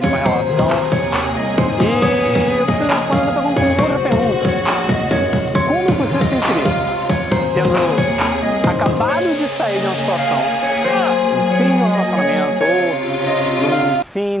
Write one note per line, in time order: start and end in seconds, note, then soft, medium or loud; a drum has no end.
0.00 0.25 C#2 loud
0.00 0.24 C3 medium
0.00 0.24 C#3 medium
0.00 0.24 F4 loud
0.00 0.31 C#5 medium
0.00 0.93 D#5 medium
0.00 1.26 F5 medium
0.00 0.22 C6 loud
0.00 kick medium
0.00 closed hi-hat medium
0.11 closed hi-hat medium
0.15 closed hi-hat soft
0.18 closed hi-hat medium
0.25 0.49 G#1 loud
0.25 2.00 C3 medium
0.25 3.75 A#3 medium
0.25 3.75 G#4 medium
0.25 0.98 C5 loud
0.25 1.54 A#5 loud
0.25 kick loud
0.25 closed hi-hat medium
0.37 closed hi-hat medium
0.48 0.58 D#3 loud
0.59 0.91 G#1 loud
0.59 kick loud
0.59 closed hi-hat medium
0.70 clap medium
0.70 closed hi-hat soft
0.77 closed hi-hat medium
0.84 closed hi-hat medium
0.92 1.37 D#2 loud
0.92 1.64 C#5 medium
0.92 kick loud
0.92 open hi-hat medium
1.03 closed hi-hat medium
1.14 clap loud
1.14 closed hi-hat medium
1.25 closed hi-hat medium
1.36 1.57 C2 loud
1.36 2.68 D#5 medium
1.36 closed hi-hat medium
1.47 closed hi-hat medium
1.58 1.79 G#2 loud
1.58 2.08 C5 medium
1.58 1.79 C6 medium
1.58 kick loud
1.58 closed hi-hat medium
1.65 closed hi-hat medium
1.73 closed hi-hat medium
1.80 2.01 G#2 loud
1.80 2.01 D#6 medium
1.80 kick medium
1.80 closed hi-hat soft
1.91 closed hi-hat medium
2.02 2.26 A#1 loud
2.02 3.77 C#3 medium
2.02 3.56 C#5 loud
2.02 3.75 D#6 loud
2.02 kick loud
2.02 closed hi-hat medium
2.13 closed hi-hat medium
2.24 2.35 A#2 loud
2.35 2.67 A#1 loud
2.35 kick loud
2.35 closed hi-hat medium
2.46 closed hi-hat medium
2.68 3.11 A#1 loud
2.68 4.46 D#5 medium
2.68 kick loud
2.68 closed hi-hat medium
2.80 closed hi-hat medium
2.90 clap loud
2.90 closed hi-hat medium
3.01 closed hi-hat medium
3.12 3.55 A#1 loud
3.12 4.79 F5 medium
3.12 kick loud
3.12 closed hi-hat medium
3.24 closed hi-hat medium
3.34 closed hi-hat soft
3.42 closed hi-hat medium
3.49 closed hi-hat medium
3.56 3.78 F2 loud
3.56 3.85 C#5 medium
3.56 kick medium
3.56 closed hi-hat medium
3.64 closed hi-hat medium
3.68 closed hi-hat soft
3.71 closed hi-hat medium
3.79 4.02 F#1 loud
3.79 5.53 A#2 medium
3.79 5.53 G#3 medium
3.79 5.53 F#4 loud
3.79 4.51 C5 loud
3.79 5.51 C#6 loud
3.79 kick loud
3.79 closed hi-hat medium
3.90 closed hi-hat medium
4.01 4.11 F1 loud
4.12 4.35 F#1 loud
4.12 kick loud
4.12 closed hi-hat medium
4.23 closed hi-hat medium
4.34 4.44 F1 loud
4.45 4.87 A#1 loud
4.45 5.11 C#5 medium
4.45 kick loud
4.45 closed hi-hat medium
4.56 closed hi-hat medium
4.67 clap loud
4.67 closed hi-hat medium
4.78 closed hi-hat medium
4.89 5.10 F#1 loud
4.89 6.21 D#5 medium
4.89 kick loud
4.89 closed hi-hat medium
5.00 closed hi-hat medium
5.11 5.32 F#2 loud
5.11 5.54 C#5 medium
5.11 kick loud
5.11 closed hi-hat soft
5.18 closed hi-hat medium
5.26 closed hi-hat medium
5.33 5.54 F#1 loud
5.33 kick medium
5.33 closed hi-hat medium
5.40 closed hi-hat medium
5.44 closed hi-hat soft
5.48 closed hi-hat medium
5.55 5.87 C#2 loud
5.55 7.30 C3 medium
5.55 7.30 C#3 medium
5.55 7.30 F4 loud
5.55 7.09 C#5 loud
5.55 7.28 C6 loud
5.55 kick loud
5.55 closed hi-hat medium
5.66 closed hi-hat medium
5.88 6.12 G#2 loud
5.88 kick medium
5.88 closed hi-hat medium
5.99 closed hi-hat medium
6.10 6.21 F3 loud
6.21 6.64 C#2 loud
6.21 7.99 D#5 medium
6.21 kick loud
6.21 closed hi-hat medium
6.33 closed hi-hat medium
6.43 clap loud
6.43 closed hi-hat medium
6.54 closed hi-hat medium
6.65 6.87 C#2 loud
6.65 8.32 F5 medium
6.65 kick loud
6.65 closed hi-hat medium
6.77 closed hi-hat medium
6.88 closed hi-hat soft
6.95 closed hi-hat medium
7.02 closed hi-hat medium
7.09 7.31 C#2 loud
7.09 7.37 C#5 medium
7.09 kick medium
7.09 closed hi-hat medium
7.17 closed hi-hat medium
7.21 closed hi-hat soft
7.24 closed hi-hat medium
7.31 7.55 G#1 loud
7.31 9.06 C3 medium
7.31 9.06 A#3 medium
7.31 9.06 G#4 medium
7.31 8.04 C5 loud
7.31 8.60 A#5 loud
7.31 kick loud
7.31 closed hi-hat medium
7.43 closed hi-hat medium
7.54 7.64 D#3 loud
7.65 7.96 G#1 loud
7.65 kick medium
7.65 closed hi-hat medium
7.76 clap medium
7.76 closed hi-hat soft
7.83 closed hi-hat medium
7.90 closed hi-hat medium
7.98 8.43 D#2 loud
7.98 8.70 C#5 medium
7.98 kick loud
7.98 open hi-hat medium
8.09 closed hi-hat medium
8.20 clap loud
8.20 closed hi-hat medium
8.31 closed hi-hat medium
8.42 8.63 C2 loud
8.42 9.74 D#5 medium
8.42 closed hi-hat medium
8.53 closed hi-hat medium
8.64 8.85 G#2 loud
8.64 9.14 C5 loud
8.64 8.85 C6 medium
8.64 kick loud
8.64 closed hi-hat medium
8.71 closed hi-hat medium
8.79 closed hi-hat medium
8.86 9.07 G#2 loud
8.86 9.07 D#6 medium
8.86 kick medium
8.86 closed hi-hat soft
8.97 closed hi-hat medium
9.08 10.83 C#3 medium
9.08 12.57 A#3 medium
9.08 12.57 G#4 medium
9.08 10.62 C#5 loud
9.08 downlifter medium
9.74 11.52 D#5 medium
10.18 11.85 F5 medium
10.62 10.90 C#5 medium
10.84 12.59 F#3 medium
10.84 11.57 C5 loud
11.51 12.16 C#5 medium
11.95 13.26 D#5 medium
12.17 12.60 C#5 medium
12.61 14.02 C3 medium
12.61 14.02 C#3 medium
12.61 14.02 F4 medium
12.61 14.02 C#5 loud
13.27 14.02 D#5 medium
13.71 14.02 F5 medium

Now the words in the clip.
de uma relação e eu preciso responder essa pergunta como outra pergunta. Como você se sentiria tendo acabado de sair de uma situação, um fim de um relacionamento ou de um fim